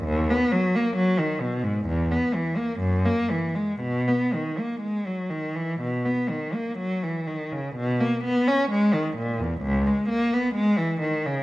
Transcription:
\new Staff \with { instrumentName = "Cello" } { \clef bass \time 4/4 \key b \major \tempo 4 = 64 dis,16 b16 fis16 ais16 fis16 dis16 b,16 gis,16 e,16 b16 e16 ais16 fis,16 ais16 e16 gis16 | b,16 b16 dis16 ais16 gis16 fis16 dis16 e16 b,16 b16 dis16 ais16 fis16 e16 dis16 cis16 | b,16 ais16 b16 cis'16 gis16 dis16 ais,16 e,16 cis,16 gis16 ais16 b16 gis16 e16 dis16 cis16 | }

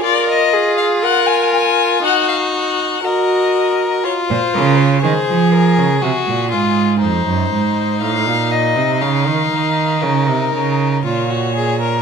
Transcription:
<<
  \new Staff \with { instrumentName = "Violin" } { \time 4/4 \key bes \phrygian \tempo 4 = 60 d''16 ees''8 f''16 ges''16 aes''16 aes''8 ges''16 f''16 ges''8 ees''4 | des''16 c''16 bes'16 des''16 c''8 bes'8 aes'4 c''4 | f''8 ees''8 f''4 bes'4 des''4 | }
  \new Staff \with { instrumentName = "Viola" } { \time 4/4 \key bes \phrygian bes'8 aes'8 bes'4 ees'4 ges'4 | r1 | r1 | }
  \new Staff \with { instrumentName = "Violin" } { \time 4/4 \key bes \phrygian f'2 ges'4 bes'4 | f'4 aes'4 ges'8 f'8 ees'4~ | ees'2. f'16 ges'16 aes'16 bes'16 | }
  \new Staff \with { instrumentName = "Cello" } { \clef bass \time 4/4 \key bes \phrygian r1 | r16 bes,16 des8 ees16 f8 des16 c16 bes,16 aes,8 f,16 ges,16 aes,8 | a,16 bes,8 c16 des16 ees16 ees8 des16 c16 des8 bes,4 | }
>>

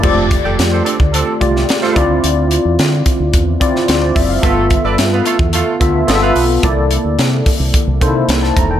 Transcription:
<<
  \new Staff \with { instrumentName = "Horn section" } { \time 4/4 \key f \major \tempo 4 = 109 <c' d' a'>8 r16 <g' a' d''>16 r16 <g' a' c''>16 <c' d' a'>16 r16 <c' d' a'>8 r8. <f' a' c''>8 r16 | r1 | <a f' a'>8 r16 <a' b' d''>16 r16 <b f' b'>16 <a f' a'>16 r16 <a f' a'>8 r8. <b f' b'>8 r16 | r1 | }
  \new Staff \with { instrumentName = "Tine electric piano" } { \time 4/4 \key f \major << { r1 | r2. c''16 d''16 e''16 f''16~ | f''16 r2. r8. | r2. r16 a''16 bes''16 g''16 | } \\ { <aes a f' g' d''>4. r4 <a f' g' d''>4 <c' e' f' d''>8~ | <c' e' f' d''>4 r4. <c' e' f' d''>4 r8 | <b f' a' e''>4. r4 <b f' a' e''>8 <b f' a' ees'' e''>4 | <bes e' a' d''>4. r4 <bes ees' e' a' c''>4 r8 | } >> }
  \new Staff \with { instrumentName = "Fingered electric bass" } { \clef bass \time 4/4 \key f \major f,,8. f,,16 f,8 r16 d,8 r16 c,8 r8 d,8 | d,8. e,16 d8 r16 d,16 e,8 r8 d,8 ges,,8 | g,,8. g,,16 g,8 r16 e,8 r16 d,8 g,,8 b,,8 | c,8. d,16 c8 r16 c,16 r16 c,16 c8 c,8 e,,8 | }
  \new DrumStaff \with { instrumentName = "Drums" } \drummode { \time 4/4 <cymc bd>8 <hh bd>8 <hh sn>8 hh16 bd16 hh8 <hh bd>16 sn16 <hh sn>16 sn16 <hh bd>8 | hh8 hh8 <hh sn>8 <hh bd>8 <hh bd>8 <hh bd>16 sn16 <hh sn>8 <hho bd>8 | <hh bd>8 <hh bd>8 <hh sn>8 hh16 bd16 hh8 <hh bd>8 <hh sn>8 hho8 | <hh bd>8 hh8 <hh sn>8 <hho bd>8 <hh bd>8 <hh bd>8 <hh sn>16 sn16 <hh bd>8 | }
>>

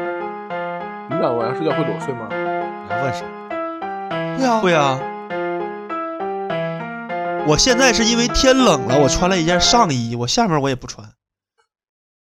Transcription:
\new Staff \with { instrumentName = "Grand piano" } { \time 4/4 \key f \minor \tempo 4 = 200 <f f' f''>8 <aes aes' aes''>4 <f f' f''>4 <aes aes' aes''>4 <e' e'' e'''>8~ | <e' e'' e'''>8 <g g' g''>4 <e e' e''>4 <bes bes' bes''>4 <f f' f''>8 | <f f' f''>8 <aes aes' aes''>4 <f f' f''>4 <aes aes' aes''>4 <e' e'' e'''>8~ | <e' e'' e'''>8 <g g' g''>4 <e e' e''>4 <bes bes' bes''>4 <f f' f''>8 |
<f f' f''>8 <aes aes' aes''>4 <f f' f''>4 <aes aes' aes''>4 <e' e'' e'''>8~ | <e' e'' e'''>8 <g g' g''>4 <e e' e''>4 <bes bes' bes''>4 <f f' f''>8 | <f f' f''>8 <aes aes' aes''>4 <f f' f''>4 <aes aes' aes''>4 <e' e'' e'''>8~ | <e' e'' e'''>8 <g g' g''>4 <e e' e''>4 <bes bes' bes''>4 <f f' f''>8 |
<f c' f' aes' c'' f''>8 r2. r8 | }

